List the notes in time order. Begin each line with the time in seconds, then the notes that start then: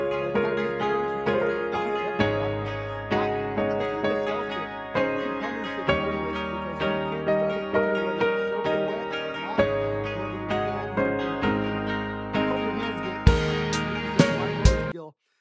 Already playing: C#2 C#3 G#3 C#4 F4 C#5
0.11 C#4 F4 G#4
0.34 G#3 F4 A#4 C#5
0.57 C#4 F4 G#4
0.80 G#3 C#4 F4 G#4
1.26 C#3 G#3 C#4 F4 G#4 A#4 C#5
1.33 C5
1.41 A#4
1.49 C#4 F4 G#4
1.72 G#3 C#4 F4 G#4
1.95 C#4 F4 G#4
2.19 G#1 G#2 C#3 G#3 C#4 D#4 G#4 C#5
2.65 G#3 C#4 D#4 G#4
3.11 G#2 C#3 G#3 C#4 D#4 F#4 G#4
3.57 G#3 D#4 C#5
3.80 G#3 C#4 D#4 G#4
4.03 G#3 D#4 C#5
4.27 G#3 C#4 D#4 G#4
4.49 G#3 C#4 D#4 G#4
4.95 G#2 C#3 G#3 C#4 D#4 G#4 C5
5.18 G#3 C#4 D#4 G#4
5.40 G#3 C#4 D#4 G#4
5.64 G#3 C#4 D#4 G#4
5.87 D#2 D#3 G3 C#4 D#4 A#4 C#5
6.33 G3 C#4 D#4 A#4
6.80 D#3 G3 C#4 D#4 A#4 C#5
7.27 G3 D#4 D#5
7.50 C#4 D#4 A#4
7.73 G3 D#4 A#4 D#5
7.95 C#4 D#4 A#4
8.18 G3 C#4 D#4 A#4
8.64 D#3 G3 C#4 D#4 A#4 D#5
8.88 C#4 D#4 A#4
9.11 G3 C#4 D#4 A#4
9.34 C#4 D#4 A#4
9.58 G#1 G#2 C#3 G#3 C#4 D#4 G#4 C#5
10.04 G#3 C#4 D#4 G#4
10.49 G#2 C#3 G#3 C#4 D#4 F#4 G#4
10.97 G#3 C#4 D#4 C5
11.19 G#3 C#4 D#4 G#4
11.42 G#1 G#2 D#3 G#3 C4 D#4 A#4
11.64 G#3 C4 D#4 A#4
11.87 G#3 C4 D#4 A#4
12.33 G#2 D#3 G#3 C4 D#4 A#4
12.57 G#3 C4 D#4 A#4
12.80 G#3 C4 D#4 A#4
13.03 G#3 C4 D#4 A#4
13.26 D#2 A#2 D#3 G#3 D#4 G#4 A#4, kick, crash
13.49 D#4 G#4 A#4
13.72 G#3 D#4 G#4 A#4, closed hi-hat
13.95 D#4 G#4 A#4
14.18 D#3 G#3 D#4 G#4 A#4 C#5, snare, closed hi-hat
14.65 C5, kick, closed hi-hat